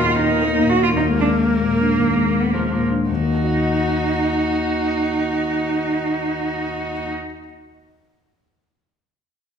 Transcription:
Already playing: grand piano D#2 A#2 A#3 B3 D#4, viola D#3, cello F4
0.09 grand piano A#3
0.19 cello D#4
0.26 grand piano B3
0.41 grand piano A#3, viola A#3
0.59 grand piano A#2
0.70 cello F#4
0.76 grand piano D#4
0.83 cello F4
0.93 grand piano D#2, cello D#4
1.10 grand piano G#3
1.21 cello D4
1.28 grand piano A#3
1.45 grand piano G#3, cello A#3
1.62 grand piano A#2
1.81 grand piano D4
1.98 grand piano D#2
2.16 grand piano G#3
2.36 grand piano A#3
2.40 cello B3
2.51 viola F3, grand piano G#3, cello A#3
2.61 cello G#3
2.72 grand piano A#2, cello A#3
2.91 grand piano D4
3.09 grand piano D#2, cello D#4, viola F#4
3.16 grand piano D#3
3.23 grand piano A#3
3.30 grand piano D#4
3.37 grand piano F#4
3.44 grand piano D#5

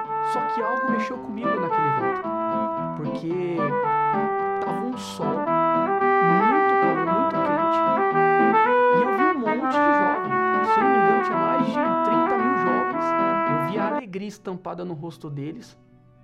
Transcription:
0.04 steel-string acoustic guitar D3, flugelhorn A4
0.34 steel-string acoustic guitar A3 D4 F#4
0.59 steel-string acoustic guitar A2, flugelhorn C5
0.87 steel-string acoustic guitar A3 D4 F#4
1.14 steel-string acoustic guitar C3
1.43 steel-string acoustic guitar G3 C4 E4, flugelhorn D5
1.56 flugelhorn B4
1.69 steel-string acoustic guitar G2, flugelhorn A4
1.96 steel-string acoustic guitar G3 C4 E4
2.00 flugelhorn G4
2.12 flugelhorn F#4
2.23 steel-string acoustic guitar A2, flugelhorn E4
2.51 steel-string acoustic guitar A3 C4 E4
2.77 steel-string acoustic guitar E2
3.04 steel-string acoustic guitar A3 C4 E4
3.30 steel-string acoustic guitar D3
3.57 steel-string acoustic guitar G3 B3 D4, flugelhorn D5
3.70 flugelhorn B4
3.83 steel-string acoustic guitar D3, flugelhorn A4
4.13 steel-string acoustic guitar F#3 A3 D4, flugelhorn G4
4.39 steel-string acoustic guitar G2
4.66 steel-string acoustic guitar G3 B3 D4
4.92 steel-string acoustic guitar G2
5.21 steel-string acoustic guitar G3 B3 D4, flugelhorn E4
5.34 flugelhorn D4
5.46 steel-string acoustic guitar E2, flugelhorn E4
5.74 steel-string acoustic guitar G3 B3 E4
5.87 flugelhorn G4
6.00 steel-string acoustic guitar B2, flugelhorn G4
6.28 steel-string acoustic guitar G3 B3 E4
6.40 flugelhorn A4
6.52 steel-string acoustic guitar C3, flugelhorn G4
6.81 steel-string acoustic guitar G3 C4 E4
6.94 flugelhorn F#4
7.06 steel-string acoustic guitar G2, flugelhorn E4
7.32 steel-string acoustic guitar G3 C4, flugelhorn E4
7.36 steel-string acoustic guitar E4
7.46 flugelhorn D4
7.57 steel-string acoustic guitar A2, flugelhorn E4
7.86 steel-string acoustic guitar A3 C4 E4
7.98 flugelhorn G4
8.11 steel-string acoustic guitar E2, flugelhorn G4
8.39 steel-string acoustic guitar A3 C4 E4
8.53 flugelhorn A4
8.64 steel-string acoustic guitar B2, flugelhorn B4
8.91 steel-string acoustic guitar B3 D#4 F#4
9.05 flugelhorn G4
9.17 steel-string acoustic guitar F#2, flugelhorn F#4
9.45 steel-string acoustic guitar B3 D#4 F#4, flugelhorn D#4
9.62 flugelhorn C4
9.73 steel-string acoustic guitar D3, flugelhorn D4
10.00 steel-string acoustic guitar A3 D4 F#4
10.15 flugelhorn F#4
10.24 steel-string acoustic guitar A2, flugelhorn F#4
10.54 steel-string acoustic guitar A3 D4 F#4
10.66 flugelhorn A4
10.78 steel-string acoustic guitar A2, flugelhorn G4
11.05 steel-string acoustic guitar A3 C4 E4
11.21 flugelhorn F#4
11.31 steel-string acoustic guitar E2, flugelhorn E4
11.58 steel-string acoustic guitar A3 C4 E4
11.74 flugelhorn D4
11.84 steel-string acoustic guitar B2, flugelhorn E4
12.12 steel-string acoustic guitar F#3 B3 E4
12.27 flugelhorn G4
12.39 steel-string acoustic guitar B2, flugelhorn F#4
12.65 steel-string acoustic guitar F#3 B3 D#4
12.90 steel-string acoustic guitar E2, flugelhorn E4
13.19 steel-string acoustic guitar G3 B3 E4
13.46 steel-string acoustic guitar B2
13.74 steel-string acoustic guitar G3 B3 E4, flugelhorn E4
13.89 flugelhorn D4

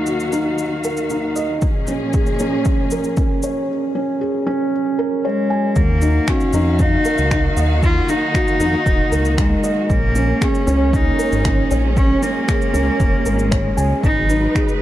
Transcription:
Already playing: string section D#2 D#3 F#4 F5, felt piano D#4 A#4 D#5
0.06 felt piano F#4, shaker
0.20 shaker
0.32 felt piano D#4, shaker
0.58 shaker
0.84 felt piano A#4, shaker
0.97 shaker
1.10 felt piano D#4, shaker
1.36 felt piano D#5, shaker
1.62 string section A#2 F3 C#4 G#4, kick, shaker
1.87 felt piano C#4, shaker
2.13 felt piano G#4, kick, shaker
2.26 shaker
2.39 felt piano C#4, shaker
2.65 kick, shaker
2.91 felt piano A#4, shaker
3.04 shaker
3.17 felt piano C#4, kick, shaker
3.43 felt piano C#5, shaker
3.95 felt piano C#4
4.21 felt piano G#4
4.47 felt piano C#4
4.99 felt piano A#4
5.25 cello G#3, felt piano C#5
5.50 felt piano G#5
5.76 detuned saw bass D#2, string section D#3 A#3 F#4 F5, cello A#3, kick, shaker
6.02 felt piano D#4, shaker
6.28 cello C#4, felt piano F#4, finger snap, kick, shaker
6.40 shaker
6.53 detuned saw bass F2, felt piano D#4, shaker
6.79 cello D#4, kick, shaker
7.05 felt piano A#4, shaker
7.18 detuned saw bass C#2, shaker
7.31 felt piano D#4, finger snap, kick, shaker
7.57 detuned saw bass D#2, felt piano D#5, shaker
7.83 cello F4, kick, shaker
8.09 felt piano D#4, cello D#4, shaker
8.34 felt piano F#4, finger snap, kick, shaker
8.48 shaker
8.60 detuned saw bass F2, felt piano D#4, shaker
8.86 detuned saw bass D#1, kick, shaker
9.12 detuned saw bass C#2, felt piano A#4, shaker
9.25 shaker
9.38 cello G#3, felt piano D#4, finger snap, kick, shaker
9.64 felt piano D#5, shaker
9.90 detuned saw bass A#1, string section G#3 C#4, cello A#3, kick, shaker
10.15 felt piano C#4, shaker
10.42 cello C#4, felt piano G#4, finger snap, kick, shaker
10.55 shaker
10.67 detuned saw bass C#2, felt piano C#4, shaker
10.93 cello D#4, kick, shaker
11.19 felt piano A#4, shaker
11.32 detuned saw bass G#1, shaker
11.45 felt piano C#4, finger snap, kick, shaker
11.71 detuned saw bass A#1, felt piano C#5, shaker
11.97 cello C#4, kick, shaker
12.22 cello A#3, felt piano C#4, shaker
12.48 felt piano G#4, finger snap, kick, shaker
12.62 shaker
12.74 detuned saw bass C#2, felt piano C#4, shaker
13.00 detuned saw bass F1, kick, shaker
13.26 detuned saw bass G#1, felt piano A#4, shaker
13.39 shaker
13.51 felt piano C#5, finger snap, kick, shaker
13.77 detuned saw bass C#2, felt piano G#5, shaker
14.04 detuned saw bass G#1, string section F#3 D#4 B4, cello D#4, kick, shaker
14.29 felt piano D#4, shaker
14.55 felt piano G#4, finger snap, kick, shaker
14.69 shaker

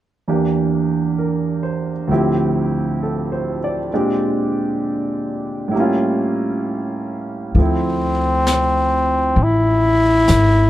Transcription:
0.28 grand piano E2 E3 A#3 D4 G4
1.19 grand piano A#4
1.63 grand piano C5
2.08 grand piano D2 A2 F3 C4 E4
2.13 grand piano G4
3.03 grand piano A4
3.32 grand piano C5
3.64 grand piano D5
3.93 grand piano A#2 G#3 C4 D4 G4
5.68 grand piano A2 E4
5.73 grand piano G3 A#3
5.78 grand piano C#4 F4
7.55 upright bass D2, grand piano F3 A3 C4, brush sweep
7.61 flugelhorn C4, grand piano E4
8.47 snare, hi-hat pedal
9.36 upright bass A1, brush sweep
9.43 flugelhorn E4
10.28 upright bass G#1, snare, hi-hat pedal

